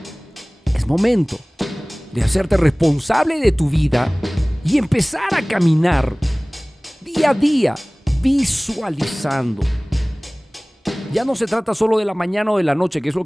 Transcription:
0.05 closed hi-hat
0.36 closed hi-hat
0.67 kick, closed hi-hat
0.98 closed hi-hat
1.28 closed hi-hat
1.59 snare, closed hi-hat
1.90 closed hi-hat
2.21 kick, snare, closed hi-hat
2.52 kick, closed hi-hat
2.83 closed hi-hat
3.14 closed hi-hat
3.45 kick
3.75 kick
3.92 snare
4.06 floor tom
4.23 snare
4.37 kick, closed hi-hat
4.68 closed hi-hat
4.99 closed hi-hat
5.30 snare, closed hi-hat
5.61 closed hi-hat
5.91 kick, snare, closed hi-hat
6.22 kick, snare, closed hi-hat
6.53 closed hi-hat
6.84 closed hi-hat
7.15 snare, closed hi-hat
7.45 closed hi-hat
7.76 closed hi-hat
8.07 kick, closed hi-hat
8.38 closed hi-hat
8.69 closed hi-hat
9.00 snare, closed hi-hat
9.31 closed hi-hat
9.62 kick, snare, closed hi-hat
9.92 kick, snare, closed hi-hat
10.23 closed hi-hat
10.54 closed hi-hat
10.85 snare, closed hi-hat
11.16 closed hi-hat
11.47 closed hi-hat

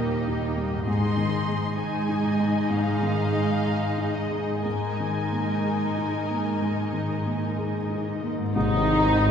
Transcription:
Already playing: D#2 A#2 D#3 G3 A#3 D#4 G4 A#4 D#5
0.28 D#4
0.57 G3
0.69 G#2
0.73 G#3
0.78 D#4
0.82 G#4 C6
0.87 G#2 G#3 D#4 G#4 D#5
1.17 D#3
1.48 G#3
1.77 G#3 D#4 G#4 D#5 G#5
2.09 D#4
2.39 G#3
2.70 G#2 F5
3.03 D#3
3.32 G#3
3.65 G#4
3.98 D#4
4.14 D#5
4.31 G#3
4.48 G#2
4.53 A#3
4.57 D#4
4.61 G#3 A#4 D#5 G#5
4.65 G#2 D#4
5.00 D#3
5.32 A#3
5.64 G#4
5.97 D#4
6.30 A#3
6.62 G#2
6.93 D#3
7.25 A#3
7.57 G#4
7.90 D#4
8.22 A#3
8.38 G#2
8.42 C4
8.47 D#4
8.52 D#4 C5, tam-tam
8.56 G#1 G#2 D#3 C4 D#4 C5

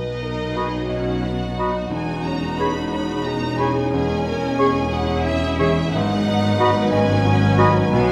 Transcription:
Already playing: B1 B2 F#3 D#4 B4 D#5
0.22 D#4 A#4
0.55 F#4 G#4 B4 D#5 B5
0.89 C#4 F#4 D#5 F#5
1.22 B3 F#4
1.57 D#4 F#4 D#5 B5
1.91 E1 E2 G#3 C#4 G#5
2.25 C#4 A#5
2.58 G#4 B4 C#5 B5
2.92 C#5 B5
3.25 G#4 A#5
3.58 C#4 G#4 C#5 G#5 B5
3.92 E2 C#4 G#4 G#5
4.26 C#4 A#4
4.59 G#4 C#5 C#6
4.92 E4 G#4 F#5
5.24 C#4 E5
5.59 E3 G#4 C#5 E5 C#6
5.92 G#1 G#2 F#3 B3 D#4 B4 F#5
6.28 D#4
6.60 F#4 B4 D#5 B5
6.91 C#4 D#5 G#5
7.25 F#4
7.58 D#4 F#4 D#5 B5
7.90 B1 B2 B3 B4 D#5 G#5

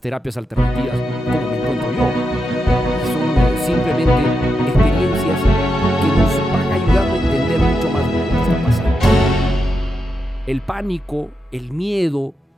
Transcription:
0.56 B1 B2 D#3 F#3 B3 D#4 F#4 B4 D#5 F#5, taiko
0.74 B2 B3 D#4
0.91 B1 B2 B3 F#4
1.09 B2 B3 D#4
1.27 B1 B2 B3
1.62 B1 B2 B3 F#4
1.79 B2 B3 D#4
1.96 B1 B2 B3
2.13 B2 B3 D#4
2.32 B1 B2 B3 F#4
2.48 B2 B3 D#4
2.66 B1 B2 B3, taiko
2.84 B2 B3 D#4
3.03 B1 B2 B3 F#4
3.20 B2 B3 D#4
3.36 B1 B2 B3, taiko
3.72 B1 B2 B3 F#4
3.89 B2 B3 D#4
4.06 B1 B2 B3, taiko
4.23 B2 B3 D#4
4.41 B1 B2 B3 F#4
4.58 B2 B3 D#4
4.75 F#1 F#2 C#3 F#3 A3 C#4 F#4 C#5, taiko
4.79 A4
4.94 F#2 A3 C#4
5.11 F#1 F#2 A3 F#4
5.28 F#2 A3 C#4
5.45 F#1 F#2 A3, taiko
5.81 F#1 F#2 A3 F#4
5.99 F#2 A3 C#4
6.15 F#1 F#2 A3, taiko
6.33 F#2 A3 C#4
6.52 F#1 F#2 A3 F#4
6.70 F#2 A3 C#4
6.87 E1 E2 B2 G#3 B3 E4 G#4 B4 E5, taiko
7.07 E2 B3 E4
7.23 E1 E2 G#4, taiko low
7.27 B3
7.42 E2 B3 E4
7.59 E1 E2 B3, taiko
7.94 E1 E2 G#4
7.99 B3
8.14 E2 B3 E4
8.30 E1 E2 B3, taiko
8.48 E2 B3 E4, taiko high
8.67 E1 E2 B3 G#4, taiko mid
8.84 E2 B3 E4, taiko low
9.01 F#1 F#2 C#3 F#3 A3 C#4 F#4 A4 C#5 F#5, concert bass drum, crash

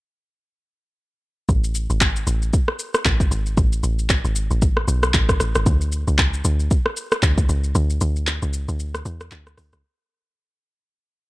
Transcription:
1.49 A1, kick, shaker
1.64 shaker
1.75 shaker
1.90 G#1, shaker
2.01 kick, clap, shaker
2.16 shaker
2.27 A1, shaker
2.42 shaker
2.53 kick, shaker
2.68 cross-stick
2.79 shaker
2.94 cross-stick, shaker
3.05 A1, kick, clap, shaker
3.20 kick, shaker
3.31 G#1, shaker
3.46 shaker
3.57 A1, kick, shaker
3.73 shaker
3.83 A1, shaker
3.99 shaker
4.10 kick, clap, shaker
4.25 G#1, shaker
4.36 shaker
4.51 A1, shaker
4.62 kick, shaker
4.77 cross-stick
4.88 B1, shaker
5.03 cross-stick, shaker
5.14 A1, kick, clap, shaker
5.29 kick, cross-stick, shaker
5.40 A1, cross-stick, shaker
5.55 G#1, cross-stick, shaker
5.66 D2, kick, shaker
5.81 shaker
5.92 shaker
6.08 C#2, shaker
6.18 kick, clap, shaker
6.34 shaker
6.45 D2, shaker
6.60 shaker
6.71 kick, shaker
6.86 cross-stick
6.97 shaker
7.12 cross-stick, shaker
7.23 D2, kick, clap, shaker
7.38 kick, shaker
7.49 C#2, shaker
7.64 shaker
7.75 D2, shaker
7.90 shaker
8.01 D2, shaker
8.16 shaker
8.27 clap, shaker
8.42 C#2, shaker
8.53 shaker
8.68 D2, shaker
8.80 shaker
8.95 cross-stick, shaker
9.05 E2, shaker
9.21 cross-stick, shaker
9.31 D2, clap, shaker
9.47 cross-stick, shaker
9.58 D2, cross-stick, open hi-hat, shaker
9.73 C#2, cross-stick, shaker

